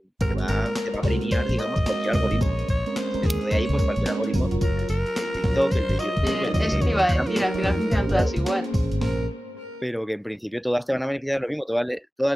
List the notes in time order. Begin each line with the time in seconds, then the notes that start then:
0.21 G#1 G#3 C4 F#4 G#4 A#4 C5, kick, closed hi-hat, tambourine
0.38 closed hi-hat
0.48 G#1 A#4, closed hi-hat, tambourine
0.66 closed hi-hat
0.76 snare, clap, closed hi-hat, tambourine
0.94 muted fingered electric bass stroke, closed hi-hat
1.03 C2 G#3 A#3 F#4 G#4 A#4 C5, kick, snare, open hi-hat
1.10 C4
1.21 closed hi-hat
1.31 C5, muted fingered electric bass stroke, kick, closed hi-hat, tambourine
1.49 A#1, closed hi-hat
1.58 F#4 G#4 A#4 C5 D#5, closed hi-hat, tambourine
1.76 G#1, kick, closed hi-hat
1.86 G#3 C4 F#4 A#4, snare, clap, closed hi-hat, tambourine
2.04 closed hi-hat
2.13 C2 G#3 C4 F#4 A#4 D#5, kick, open hi-hat, tambourine
2.31 G#1, closed hi-hat
2.41 A#1 C#4 G#4 A#4 C5 C#5, kick, closed hi-hat, tambourine
2.59 closed hi-hat
2.68 A#1 C#5, kick, closed hi-hat, tambourine
2.86 G#3 C4 C#4 A#4, closed hi-hat
2.96 C5, snare, clap, closed hi-hat, tambourine
3.14 G#3 C4 C#4 A#4, muted fingered electric bass stroke, closed hi-hat
3.23 D#2 C#4 G#4 A#4 C5, kick, open hi-hat
3.41 closed hi-hat
3.51 G#3 A#3 C#4 A#4 C#5, muted fingered electric bass stroke, kick, closed hi-hat, tambourine
3.69 C#2, closed hi-hat
3.78 C#4 G#4 A#4 C5, kick, closed hi-hat, tambourine
3.96 A#1, closed hi-hat
4.06 G#3 C4 C#4 A#4, snare, clap, closed hi-hat, tambourine
4.24 closed hi-hat
4.34 F#1 F#3 C#4 F4 A#4, kick, open hi-hat, tambourine
4.51 F1 F4 F#4 A#4 C#5, closed hi-hat
4.61 F#1 F4 F#4 A#4 C#5, kick, closed hi-hat, tambourine
4.79 closed hi-hat
4.89 F#1 A#4, closed hi-hat, tambourine
5.06 closed hi-hat
5.16 snare, clap, closed hi-hat, tambourine
5.34 muted fingered electric bass stroke, closed hi-hat
5.43 A#1 F#3 C#4 F4 F#4 A#4 C#5, kick, snare, open hi-hat
5.61 closed hi-hat
5.71 C5, muted fingered electric bass stroke, kick, closed hi-hat, tambourine
5.89 G#1, closed hi-hat
5.98 F4 F#4 A#4 C#5 D#5, closed hi-hat, tambourine
6.17 F#1, kick, closed hi-hat
6.26 F#3 C#4 F4 A#4, snare, clap, closed hi-hat, tambourine
6.44 closed hi-hat
6.54 D#2 F#3 D#4 F4 C#5 D#5, kick, open hi-hat, tambourine
6.72 C#2, closed hi-hat
6.81 D#2 D#4 F4 F#4 C#5, kick, closed hi-hat, tambourine
6.99 closed hi-hat
7.09 D#2, kick, closed hi-hat, tambourine
7.26 F#3 D#4 F4 A#4 C#5, closed hi-hat
7.36 snare, clap, closed hi-hat, tambourine
7.54 F#3 D#4 F4 C#5, muted fingered electric bass stroke, closed hi-hat
7.63 F2 D#4 F4 F#4 C#5, kick, open hi-hat
7.81 closed hi-hat
7.91 A#1 A#3 C#4 G#4 C5, kick, closed hi-hat, tambourine
8.09 G#1, closed hi-hat
8.18 C#4 G#4 A#4 C5, kick, closed hi-hat, tambourine
8.36 C#2, closed hi-hat
8.46 A#3 C#4 G#4 C5, snare, clap, closed hi-hat, tambourine
8.64 closed hi-hat
8.74 A#1 A#3 C#4 G#4 C5, kick, open hi-hat, tambourine
8.91 G#1, closed hi-hat
9.01 A#1 A#3 C#4 G#4 A#4 C5, snare, floor tom, open hi-hat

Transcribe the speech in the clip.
te va, te va a premiar, digamos, cualquier algoritmo. Dentro de ahí, pues cualquier algoritmo de de TikTok, el de YouTube, Eh, el de eso te iba a decir, al final funcionan todas igual. pero que en principio todas te van a beneficiar de lo mismo, todas, le- todas